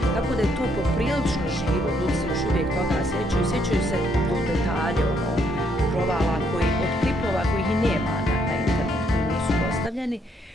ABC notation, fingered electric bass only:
X:1
M:4/4
L:1/16
Q:1/4=146
K:F
V:1 name="Fingered electric bass" clef=bass
C,,2 C,,3 z C,,2 C,,2 C,,2 C,,2 B,,,2 | C,,2 C,,3 z C,,2 C,,2 C,,2 C,,2 A,,,2 | B,,,2 B,,,3 z B,,,2 B,,,2 B,,,2 B,,,2 A,,,2 | B,,,2 B,,,3 z B,,,2 B,,,2 B,,,2 B,,,2 G,,,2 |
F,,,4 F,,,2 E,,,2 F,,,2 F,,,2 A,,,2 G,,,2 | F,,,4 F,,,2 E,,,2 F,,,2 F,,,2 A,,,2 F,,,2 |]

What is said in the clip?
Tako da je to poprilično živo. Ljudi se još uvijek toga sjećaju. Sjećaju se do detalje, ono, provala koji, od klipova kojih i nema na, na internetu, koji nisu postavljeni.